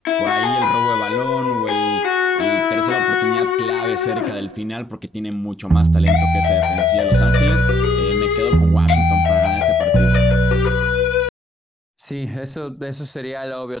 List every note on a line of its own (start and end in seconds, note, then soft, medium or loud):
0.07 0.24 E4 medium
0.27 0.43 F#4 medium
0.43 0.62 G#4 medium
0.62 1.63 B4 medium
1.69 2.01 G#4 medium
2.04 2.37 F#4 medium
2.40 2.88 E4 medium
2.90 4.26 F#4 medium
5.71 7.08 E2 loud
6.08 6.41 G5 medium
6.45 6.61 E5 medium
6.63 6.78 G5 medium
6.79 6.96 E5 medium
6.99 7.14 D5 medium
7.12 8.49 B1 medium
7.12 7.34 B4 medium
7.34 7.48 D5 medium
7.49 7.67 B4 medium
7.69 7.83 G4 medium
7.84 8.52 G#4 medium
8.53 9.90 E2 loud
8.90 9.23 G5 loud
9.26 9.43 E5 medium
9.45 9.60 G5 medium
9.62 9.79 E5 medium
9.80 9.96 D5 medium
9.94 11.29 B1 loud
9.94 10.14 B4 medium
10.14 10.29 D5 medium
10.31 10.49 B4 medium
10.51 10.65 G4 medium
10.66 11.29 B4 medium